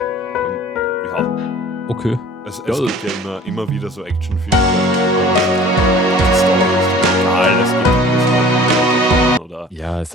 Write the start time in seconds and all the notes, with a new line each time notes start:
Already playing: B2 F#3 C#4 E4 F#4 B4 C#5
0.35 B4
0.76 A#4
1.17 E3 G#3 B3 B4
2.87 snare
3.07 snare
3.47 high tom
3.68 mid tom
4.10 floor tom
4.31 floor tom
4.51 F#2 C#3 F#3 A#3 C#4 F#4 A#4 C#5 F#5, kick, crash, ride
4.94 ride
5.15 F#2
5.35 F#3 A#3 C#4 F#4 D#5, snare, ride
5.58 ride
5.76 F#2 F#3 A#3 C#4 E4 F#4 C#5, kick, ride
6.18 F#2 C#3 F#3 A#3 C#4 F#4, kick, ride
6.61 F#2 E4 C#5, ride
7.02 F#2 F#3 A#3 C#4 F#4 A#4, snare, ride
7.43 A#2 F#3 A#3 C#4 F#4 A#4, ride
7.85 B2 D#3 F#3 B3 D#4 F#4 B4 D#5, kick, ride
8.27 ride
8.68 F#3 B3 D#4 F#4 B4, snare, ride
8.90 ride
9.10 B2 D#3 F#3 B3 D#4 F#4, kick, ride